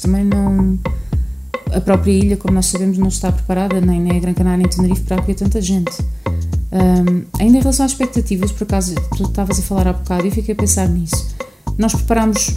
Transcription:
0.05 log drum bass E1, kick
0.31 kick, cross-stick
0.46 log drum bass G1
0.59 log drum bass A1
0.85 log drum bass E1, kick, cross-stick
1.13 log drum bass C2, kick
1.54 cross-stick
1.67 kick
1.94 log drum bass E2, cross-stick
2.21 kick
2.48 log drum bass G1, kick, cross-stick
2.75 cross-stick
3.02 log drum bass G1
3.29 log drum bass A1, kick
3.71 cross-stick
3.83 kick
4.10 log drum bass G1, kick, cross-stick
4.37 log drum bass E1, kick
4.64 kick, cross-stick
4.79 log drum bass G1
4.91 log drum bass A1
5.18 log drum bass E1, kick, cross-stick
5.45 log drum bass C2, kick, shaker
5.73 shaker
5.87 cross-stick, shaker
5.99 kick, shaker
6.26 log drum bass E2, cross-stick, shaker
6.41 shaker
6.53 kick, shaker
6.80 log drum bass G1, kick, cross-stick, shaker
6.96 shaker
7.08 cross-stick, shaker
7.34 log drum bass G1, shaker
7.49 shaker
7.61 log drum bass A1, kick, shaker
7.89 shaker
8.03 cross-stick, shaker
8.15 kick, shaker
8.42 log drum bass G1, kick, cross-stick, shaker
8.58 shaker
8.69 log drum bass E1, kick, shaker
8.96 kick, cross-stick, shaker
9.12 log drum bass G1, shaker
9.24 log drum bass A1, shaker
9.50 log drum bass E1, kick, cross-stick, shaker
9.65 shaker
9.78 log drum bass C2, kick, shaker
10.05 shaker
10.19 cross-stick, shaker
10.32 kick, shaker
10.59 log drum bass E2, cross-stick, shaker
10.74 shaker
10.85 kick, shaker
11.13 log drum bass G1, kick, cross-stick, shaker
11.29 shaker
11.40 cross-stick, shaker
11.67 log drum bass G1, shaker
11.82 shaker
11.94 log drum bass A1, kick, shaker
12.21 shaker
12.36 cross-stick, shaker
12.48 kick, shaker

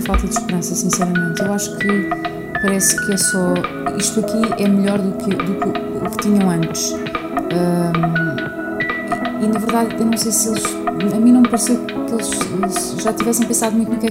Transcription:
Already playing: sub bass F#1, ambient pad E3 A3 B3 F#4 G#4, felt piano B3, synth texture E4 E5
0.06 kick, closed hi-hat
0.14 cross-stick
0.36 low woodblock
0.49 closed hi-hat
0.93 sub bass F#1, cross-stick, closed hi-hat
1.01 low woodblock
1.15 synth bell F#6, closed hi-hat
1.37 felt piano D#5, closed hi-hat
1.46 sub bass F#1, kick
1.80 synth bell B6, kick, closed hi-hat
1.89 synth bell B6, cross-stick
1.95 felt piano E4
2.11 low woodblock
2.25 closed hi-hat, low woodblock
2.33 sub bass C#2
2.55 synth bell A6, kick, low woodblock
2.68 cross-stick, closed hi-hat
2.90 closed hi-hat
2.98 synth bell F#6
3.12 closed hi-hat
3.21 sub bass F#1, kick
3.47 felt piano C#4
3.56 kick, closed hi-hat
3.64 cross-stick
3.86 low woodblock
4.00 closed hi-hat
4.23 felt piano D#5
4.43 sub bass F#1, cross-stick, closed hi-hat
4.52 low woodblock
4.65 closed hi-hat
4.88 closed hi-hat
4.96 sub bass F#1, kick
5.31 felt piano C#4, kick, closed hi-hat
5.40 cross-stick
5.62 low woodblock
5.75 closed hi-hat, low woodblock
5.83 sub bass C#2
6.02 felt piano A3, kick, low woodblock
6.19 cross-stick, closed hi-hat
6.41 closed hi-hat
6.63 closed hi-hat
6.71 sub bass E1, ambient pad C#3, kick
6.77 ambient pad G#3
7.06 kick, closed hi-hat
7.15 cross-stick
7.33 felt piano C#4
7.37 ambient pad E4, felt piano E4, low woodblock
7.43 felt piano F#4
7.50 closed hi-hat
7.94 sub bass E1, cross-stick, closed hi-hat
8.03 low woodblock
8.15 synth bell F#6, closed hi-hat
8.38 closed hi-hat
8.46 sub bass E1, kick
8.80 synth bell B6, kick, closed hi-hat
8.89 synth bell B6, cross-stick
9.12 low woodblock
9.21 felt piano B3
9.25 closed hi-hat, low woodblock
9.34 sub bass B1
9.55 kick, low woodblock
9.69 cross-stick, closed hi-hat
9.90 closed hi-hat
10.12 closed hi-hat
10.22 sub bass E1, kick
10.52 felt piano E4
10.56 felt piano G#4, kick, closed hi-hat
10.65 cross-stick
10.87 low woodblock
11.00 closed hi-hat
11.44 sub bass E1, cross-stick, closed hi-hat
11.53 low woodblock
11.67 closed hi-hat
11.89 closed hi-hat
11.95 felt piano C#4
12.19 closed hi-hat
12.32 closed hi-hat
12.40 felt piano F#3, cross-stick
12.63 low woodblock
12.76 closed hi-hat, low woodblock
12.99 closed hi-hat
13.07 low woodblock
13.16 felt piano E3, cross-stick, closed hi-hat
13.42 closed hi-hat
13.64 closed hi-hat
13.71 ambient pad F#3, synth texture B3 B4
13.79 ambient pad C#4
13.87 felt piano A3
14.04 ambient pad G#4

